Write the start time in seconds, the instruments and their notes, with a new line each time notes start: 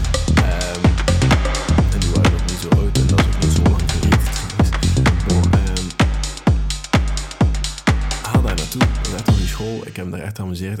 Already playing: fm bass D#1
0.04 snare, closed hi-hat
0.14 cross-stick, open hi-hat, ride
0.28 fm bass D#1, closed hi-hat
0.38 fm bass A#1, kick, snare, clap, ride
0.51 snare, closed hi-hat
0.61 open hi-hat, ride
0.75 closed hi-hat
0.84 fm bass F1, kick, snare, ride
0.98 clap, closed hi-hat
1.08 fm bass F1, cross-stick, snare, open hi-hat, ride
1.22 fm bass C2, snare, closed hi-hat, ride
1.31 kick, snare, clap, ride
1.45 cross-stick, closed hi-hat
1.55 open hi-hat, ride
1.69 fm bass D#1, closed hi-hat
1.78 fm bass G1, kick, ride
1.92 closed hi-hat
2.02 open hi-hat, ride
2.15 fm bass G1, closed hi-hat
2.25 fm bass F1, kick, snare, clap, ride
2.39 closed hi-hat
2.49 open hi-hat, ride
2.62 closed hi-hat
2.72 fm bass C2, kick, ride
2.95 fm bass C2, open hi-hat, ride
3.09 fm bass G1, closed hi-hat, ride
3.19 fm bass G1, kick, snare, clap, ride
3.33 closed hi-hat, ride
3.42 fm bass D#2, open hi-hat, ride
3.56 fm bass D#1, closed hi-hat, ride
3.66 fm bass D#1, kick, ride
3.79 snare, closed hi-hat
3.89 snare, open hi-hat, ride
4.03 fm bass D#1, snare, closed hi-hat
4.13 fm bass A#1, kick, clap, ride
4.26 snare, closed hi-hat, ride
4.36 snare, open hi-hat
4.50 closed hi-hat, ride
4.59 fm bass F1, kick, ride
4.73 clap
4.83 fm bass F1, open hi-hat
4.97 fm bass C2, closed hi-hat
5.06 fm bass F2, kick, snare, clap, ride
5.20 closed hi-hat
5.30 fm bass F2, open hi-hat, ride
5.44 fm bass F1, closed hi-hat
5.53 kick, ride
5.67 closed hi-hat
5.77 open hi-hat, ride
5.90 closed hi-hat
6.00 kick, snare, clap, ride
6.14 closed hi-hat
6.24 open hi-hat, ride
6.37 closed hi-hat
6.47 kick, ride
6.70 open hi-hat, ride
6.84 closed hi-hat, ride
6.94 kick, snare, clap, ride
7.08 closed hi-hat, ride
7.17 open hi-hat, ride
7.31 closed hi-hat, ride
7.41 kick, ride
7.55 snare, closed hi-hat
7.64 open hi-hat, ride
7.78 closed hi-hat
7.88 kick, snare, clap, ride
8.01 snare, closed hi-hat
8.11 snare, open hi-hat, ride
8.25 closed hi-hat
8.34 kick, ride
8.49 clap
8.58 open hi-hat
8.72 closed hi-hat
8.81 kick, snare, clap, ride
8.95 closed hi-hat
9.05 open hi-hat, ride
9.19 closed hi-hat
9.28 kick, crash